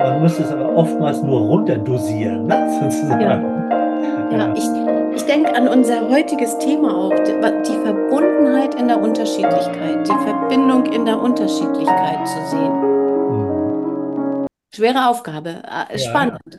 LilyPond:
\new Staff \with { instrumentName = "Grand piano" } { \time 4/4 \key aes \lydian \tempo 4 = 50 << { <c'' f''>8 <c'' ees''>4. <ees'' g''>8 <f'' aes''>8 <c'' f''>4 | <c'' ees''>8 <d'' f''>4. <c'' ees''>4 <bes' d''>8 r8 | <des'' f''>8 <aes'' c'''>4. <ges'' bes''>2 | } \\ { aes,,16 ees'16 bes16 c''16 ees'16 d'16 ees'16 bes16 ees,16 ees'16 bes16 c''16 ees'16 d'16 ees'16 bes16 | aes,,16 ees'16 c'16 bes'16 ees'16 d'16 ees'16 c'16 aes,,16 ees'16 c'16 bes'16 ees'16 d'16 ees'16 c'16 | bes,,16 ees'16 des'16 bes'16 ees'16 des'16 ees'16 des'16 ges,,16 fes'16 des'16 aes'16 fes'16 ees'16 fes'16 des'16 | } >> }